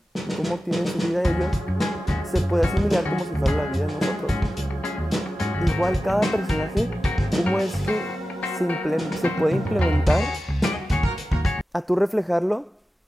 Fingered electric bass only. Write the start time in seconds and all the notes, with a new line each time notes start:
1.26 D#2
1.68 F#2
1.95 muted fingered electric bass stroke
2.08 D#2
2.36 F#2
2.77 D#2
3.06 D#3
3.33 D2
3.46 D#2
3.74 F#2
4.30 G#2
4.58 C#2
4.98 D#2
5.40 G#2
5.54 G1
5.67 G#1
6.09 A#1
6.36 muted fingered electric bass stroke
6.50 G#1
6.77 A#1
7.18 G#1
7.46 G#2
7.73 G1
10.08 D#2
10.48 C#2
10.76 muted fingered electric bass stroke
10.91 D#2
11.32 D#2
11.57 C#2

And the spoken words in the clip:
Y cómo tienen su vida ellos se puede asimilar como si fuera la vida de nosotros. Igual cada personaje, cómo es que se, se puede implementar a tú reflejarlo